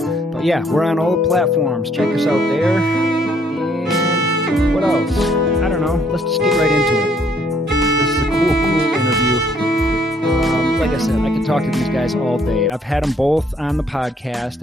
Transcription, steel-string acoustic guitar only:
\new Staff \with { instrumentName = "Steel-string acoustic guitar" } { \time 4/4 \key e \phrygian \tempo 4 = 94 << { r8 e'4 b'4. gis'8 gis8 | r8 c'4 b'4. e'8 c'8 | <gis e' gis' b'>8 e'4 b'2~ b'8 | r8 e'4 g16 a4~ a16 r8 a8 |
a8 a8 r8 a'8 r8 e'4 b'8 | } \\ { e4 gis4 b,4 gis8 r8 | a,4 a4 e4 a4 | e4 gis4 b,4 f8 e8 | d4 a8 r8 a,4 a8 r8 |
e4 a4 e4 gis4 | } >> }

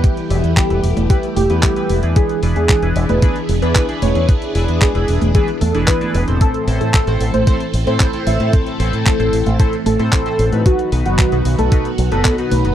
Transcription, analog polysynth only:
\new Staff \with { instrumentName = "Analog polysynth" } { \time 4/4 \key a \dorian \tempo 4 = 113 <e b e' g' b'>8 <e b e' g' b'>8. <e b e' g' b'>8. <e b e' g' b'>16 r8 <e b e' g' b'>8 <e b e' g' b'>8 <e d' e' gis' b'>16~ | <e d' e' gis' b'>8 <e d' e' gis' b'>8. <e d' e' gis' b'>8. <e d' e' gis' b'>16 r8 <e d' e' gis' b'>8 <e d' e' gis' b'>8 <e d' e' gis' b'>16~ | <e d' e' gis' b'>8 <e d' e' gis' b'>8. <e d' e' gis' b'>8. <e d' e' gis' b'>16 r8 <e d' e' gis' b'>8 <e d' e' gis' b'>8 <a, c' e' a' c''>16~ | <a, c' e' a' c''>8 <a, c' e' a' c''>8. <a, c' e' a' c''>8. <a, c' e' a' c''>16 r8 <a, c' e' a' c''>8 <a, c' e' a' c''>8 <a, c' e' a' c''>16~ |
<a, c' e' a' c''>8 <a, c' e' a' c''>8. <a, c' e' a' c''>8. <a, c' e' a' c''>16 r8 <a, c' e' a' c''>8 <a, c' e' a' c''>8 <b, b dis' fis' b'>16~ | <b, b dis' fis' b'>8 <b, b dis' fis' b'>8. <b, b dis' fis' b'>8. <b, b dis' fis' b'>16 r8 <b, b dis' fis' b'>8 <b, b dis' fis' b'>8 <b, b dis' fis' b'>16 | }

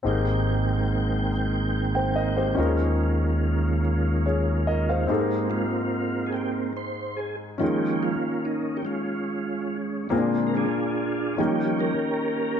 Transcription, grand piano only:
<<
  \new Staff \with { instrumentName = "Grand piano" } { \time 6/8 \key aes \major \tempo 4. = 48 << { r2 r16 <c'' g''>16 <bes' ees''>16 <g' c''>16~ | <g' c''>16 r4. r16 <aes' des''>8 <bes' ees''>16 <c'' f''>16~ | <c'' f''>16 r2 r8. | r2. |
r2. | } \\ { <c' ees' g' aes' bes'>2. | <des' ees' f' g' aes' bes'>2. | <c' ees' g' aes' a' bes'>2. | <des' ees' f' aes' bes'>2. |
<bes c' d' f' aes' bes'>4. <bes des' ees' g' bes'>4. | } >> }
  \new Staff \with { instrumentName = "Grand piano" } { \clef bass \time 6/8 \key aes \major aes,4. r4. | ees4. r4. | aes,4. r4. | ees4. r4. |
bes,4. ees4. | }
>>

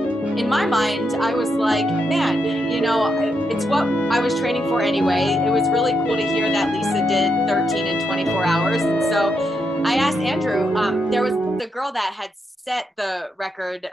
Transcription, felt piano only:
\new Staff \with { instrumentName = "Felt piano" } { \time 3/4 \key e \major \tempo 4 = 109 \tuplet 3/2 { gis,8 gis8 cis'8 e'8 b'8 e'8 b'8 e'8 cis'8 } | \tuplet 3/2 { a,8 e8 cis'8 e'8 a'8 e'8 a'8 e'8 cis'8 } | \tuplet 3/2 { gis,8 gis8 cis'8 e'8 b'8 e'8 b'8 e'8 cis'8 } | \tuplet 3/2 { fis,8 cis8 cis'8 e'8 a'8 e'8 a'8 e'8 cis'8 } |
\tuplet 3/2 { gis,8 gis8 cis'8 e'8 b'8 e'8 b'8 e'8 cis'8 } | \tuplet 3/2 { a,8 e8 cis'8 e'8 cis''8 e'8 cis''8 e'8 cis'8 } | \tuplet 3/2 { gis,8 dis8 dis'8 fis'8 gis'8 fis'8 gis'8 fis'8 dis'8 } | }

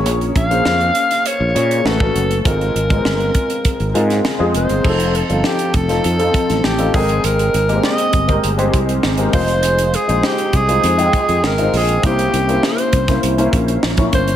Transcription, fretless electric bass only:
\new Staff \with { instrumentName = "Fretless electric bass" } { \clef bass \time 4/4 \key f \minor \tempo 4 = 100 bes,,8 bes,,8 f,8 r8. bes,,16 bes,8 a,,8 fis,,8 | aes,,8 aes,,8 g,,8 r8. aes,,16 aes,8 r16 f,16 f,,16 g,,16 | f,,8. g,,16 r8 f,,8 f,8 r16 a,,16 a,,8 aes,,8 | aes,,8 aes,,8 r8 g,,8 g,,8 c,8 aes,,8 f,,8~ |
f,,8. bes,,16 r8 c,8 f,8 r16 f,16 aes,,8 bes,,8 | c,8 c,8 r8 c,8 c,8 bes,,8 bes,,8 g,,8 | }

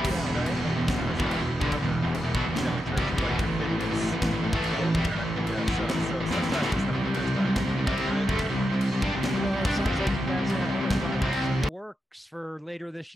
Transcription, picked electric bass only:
\new Staff \with { instrumentName = "Picked electric bass" } { \clef bass \time 4/4 \key e \minor \tempo 4 = 144 e,,8 e,,16 e,,16 e,,16 e,,16 e,,16 e,,16 e,,16 e,,16 e,,16 e,,8 e,,8 g,,16 | r16 e,,8 e,,8 e,,16 b,,16 e,,16 e,,16 e,,16 r16 e,,16 c,16 e,,16 a,,16 e,,16 | a,,8 a,,16 a,,16 a,,16 a,,16 a,,16 a,,16 a,,16 a,,16 a,,16 a,,8 a,,8 c,16 | r16 a,,8 a,,8 a,,16 e,16 a,,16 a,,16 a,,16 r16 a,,16 f,16 a,,16 d,16 a,,16 |
c,8 c,16 c,16 c,16 c,16 c,16 c,16 c,16 c,16 c,16 c,8 c,8 d,16 | r16 c,8 c,8 c,16 g,16 c,16 c,16 c,16 r16 c,16 g,16 c,16 f,16 c,16 | c,8 c,16 c,16 c,16 c,16 c,16 c,16 c,16 c,16 c,16 c,8 c,8 d,16 | }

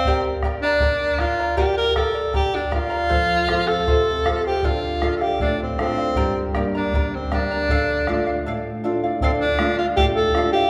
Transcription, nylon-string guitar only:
\new Staff \with { instrumentName = "Nylon-string guitar" } { \time 2/4 \key d \minor \tempo 4 = 79 r2 | r2 | f8 <c' f' a'>8 c8 <c' f' a'>8 | d8 <d' f' a'>8 a,8 <d' f' a'>8 |
g,8 <g bes d'>8 d8 <g bes d'>8 | d8 <a d' f'>8 a,8 <a d' f'>8 | d8 <a d' f'>8 a,8 <a d' f'>8 | }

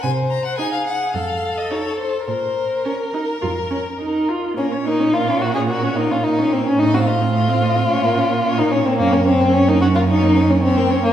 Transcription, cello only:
\new Staff \with { instrumentName = "Cello" } { \clef bass \time 4/4 \key bes \minor \tempo 4 = 108 c4 r4 f,4 r4 | bes,4 r4 f,4 r4 | bes,1 | a,2 bes,2 |
ges,1 | }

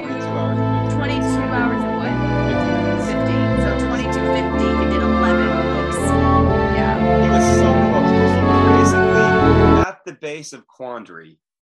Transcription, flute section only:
\new Staff \with { instrumentName = "Flute section" } { \time 4/4 \key a \minor \tempo 4 = 122 e''4 a''4 a''8 c'''8 b''8 a''8 | gis''4 f''4 e''4. r8 | a''4 d'''4 d'''8 f'''8 e'''8 d'''8 | cis'''4 a''4 f''4. g''8 |
\key fis \minor a''8 b''8 cis'''4 fis'''4 e'''4 | }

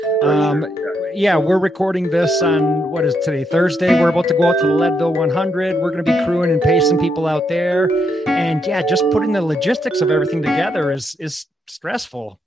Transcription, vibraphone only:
\new Staff \with { instrumentName = "Vibraphone" } { \time 6/4 \key e \dorian \tempo 4 = 164 a'8 d'8 r2 r8 e'8 r2 | g'8 d'8 r2 r8 e'8 r2 | g'8 d'8 r2 r8 e'8 r2 | a'8 d'8 r2 fis'8 e'8 r2 |
a'8 d'8 r2 fis'8 e'8 r2 | }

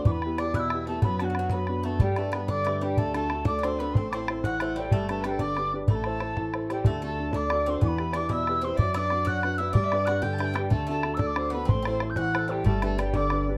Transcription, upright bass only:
\new Staff \with { instrumentName = "Upright bass" } { \clef bass \time 6/8 \key a \dorian \tempo 4. = 124 e,2. | fis,2. | g,2. | d,2. |
a,,2. | g,,2. | a,,2. | d,2. |
e,2. | fis,2. | g,2. | d,2. |
a,,2. | g,,2. | }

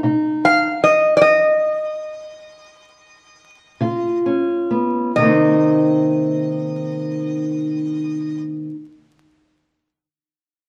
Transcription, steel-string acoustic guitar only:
\new Staff \with { instrumentName = "Steel-string acoustic guitar" } { \time 12/8 \key c \minor \tempo 4. = 43 << { ees'4 r2. r8 f'8 des'8 ces'8 | <ees bes c' ees'>1. | } \\ { c4 r2. r8 des4 r8 | c1. | } >> }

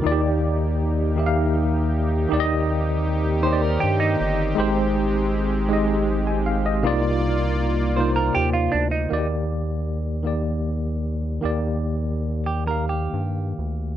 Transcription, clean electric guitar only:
\new Staff \with { instrumentName = "Clean electric guitar" } { \time 6/8 \key ees \major \tempo 4. = 53 r2. | r4. c''16 bes'16 g'16 ees'8. | r2. | r4. c''16 bes'16 g'16 f'16 d'16 ees'16~ |
ees'16 r2 r8. | r4 r16 g'16 bes'16 g'4~ g'16 | }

